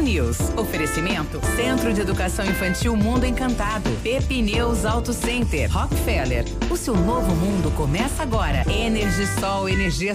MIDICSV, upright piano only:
0, 0, Header, 1, 2, 480
1, 0, Start_track
1, 0, Tempo, 689655
1, 279, Time_signature, 4, 2, 24, 8
1, 6989, End_track
2, 0, Start_track
2, 0, Title_t, "Upright piano"
2, 0, Program_c, 0, 0
2, 0, Note_on_c, 0, 52, 85
2, 0, Note_on_c, 0, 58, 80
2, 0, Note_on_c, 0, 60, 79
2, 0, Note_on_c, 0, 62, 88
2, 0, Note_on_c, 0, 69, 97
2, 94, Note_off_c, 0, 52, 0
2, 95, Note_off_c, 0, 58, 0
2, 97, Note_off_c, 0, 60, 0
2, 99, Note_off_c, 0, 62, 0
2, 101, Note_off_c, 0, 69, 0
2, 274, Note_on_c, 0, 50, 88
2, 279, Note_on_c, 0, 53, 86
2, 284, Note_on_c, 0, 60, 79
2, 289, Note_on_c, 0, 64, 92
2, 987, Note_off_c, 0, 53, 0
2, 992, Note_on_c, 0, 45, 94
2, 996, Note_off_c, 0, 50, 0
2, 997, Note_off_c, 0, 64, 0
2, 997, Note_on_c, 0, 53, 81
2, 1001, Note_off_c, 0, 60, 0
2, 1002, Note_on_c, 0, 55, 81
2, 1007, Note_on_c, 0, 64, 107
2, 1114, Note_off_c, 0, 45, 0
2, 1120, Note_off_c, 0, 53, 0
2, 1125, Note_off_c, 0, 55, 0
2, 1125, Note_on_c, 0, 45, 96
2, 1130, Note_off_c, 0, 64, 0
2, 1130, Note_on_c, 0, 53, 81
2, 1136, Note_on_c, 0, 55, 79
2, 1141, Note_on_c, 0, 64, 103
2, 1217, Note_off_c, 0, 45, 0
2, 1222, Note_off_c, 0, 53, 0
2, 1227, Note_off_c, 0, 55, 0
2, 1227, Note_on_c, 0, 45, 92
2, 1232, Note_off_c, 0, 64, 0
2, 1233, Note_on_c, 0, 53, 82
2, 1238, Note_on_c, 0, 55, 75
2, 1242, Note_on_c, 0, 64, 100
2, 1902, Note_off_c, 0, 45, 0
2, 1905, Note_off_c, 0, 53, 0
2, 1908, Note_off_c, 0, 55, 0
2, 1910, Note_off_c, 0, 64, 0
2, 2185, Note_on_c, 0, 52, 83
2, 2190, Note_on_c, 0, 59, 80
2, 2196, Note_on_c, 0, 62, 86
2, 2200, Note_on_c, 0, 67, 95
2, 3084, Note_off_c, 0, 52, 0
2, 3087, Note_off_c, 0, 59, 0
2, 3090, Note_off_c, 0, 62, 0
2, 3092, Note_off_c, 0, 67, 0
2, 3151, Note_on_c, 0, 52, 91
2, 3154, Note_on_c, 0, 58, 84
2, 3158, Note_on_c, 0, 60, 81
2, 3162, Note_on_c, 0, 62, 87
2, 3165, Note_on_c, 0, 69, 101
2, 3934, Note_off_c, 0, 52, 0
2, 3936, Note_off_c, 0, 58, 0
2, 3938, Note_off_c, 0, 60, 0
2, 3939, Note_off_c, 0, 62, 0
2, 3941, Note_off_c, 0, 69, 0
2, 4113, Note_on_c, 0, 50, 90
2, 4118, Note_on_c, 0, 53, 87
2, 4123, Note_on_c, 0, 60, 78
2, 4128, Note_on_c, 0, 64, 93
2, 4826, Note_off_c, 0, 53, 0
2, 4832, Note_on_c, 0, 45, 98
2, 4836, Note_off_c, 0, 50, 0
2, 4836, Note_off_c, 0, 64, 0
2, 4836, Note_on_c, 0, 53, 79
2, 4841, Note_off_c, 0, 60, 0
2, 4842, Note_on_c, 0, 55, 83
2, 4846, Note_on_c, 0, 64, 110
2, 4953, Note_off_c, 0, 45, 0
2, 4958, Note_off_c, 0, 53, 0
2, 4963, Note_off_c, 0, 55, 0
2, 4964, Note_on_c, 0, 45, 98
2, 4969, Note_off_c, 0, 64, 0
2, 4969, Note_on_c, 0, 53, 82
2, 4973, Note_on_c, 0, 55, 79
2, 4979, Note_on_c, 0, 64, 102
2, 5058, Note_off_c, 0, 45, 0
2, 5063, Note_off_c, 0, 53, 0
2, 5068, Note_off_c, 0, 55, 0
2, 5068, Note_on_c, 0, 45, 93
2, 5073, Note_off_c, 0, 64, 0
2, 5073, Note_on_c, 0, 53, 82
2, 5078, Note_on_c, 0, 55, 78
2, 5083, Note_on_c, 0, 64, 101
2, 5743, Note_off_c, 0, 45, 0
2, 5745, Note_off_c, 0, 53, 0
2, 5748, Note_off_c, 0, 55, 0
2, 5750, Note_off_c, 0, 64, 0
2, 6025, Note_on_c, 0, 52, 84
2, 6030, Note_on_c, 0, 59, 80
2, 6035, Note_on_c, 0, 62, 84
2, 6041, Note_on_c, 0, 67, 97
2, 6925, Note_off_c, 0, 52, 0
2, 6927, Note_off_c, 0, 59, 0
2, 6930, Note_off_c, 0, 62, 0
2, 6932, Note_off_c, 0, 67, 0
2, 6989, End_track
0, 0, End_of_file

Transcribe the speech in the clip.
News. Oferecimento Centro de Educação Infantil Mundo Encantado. Pepineus Auto Center. Rockefeller. O seu novo mundo começa agora. Energisol, energia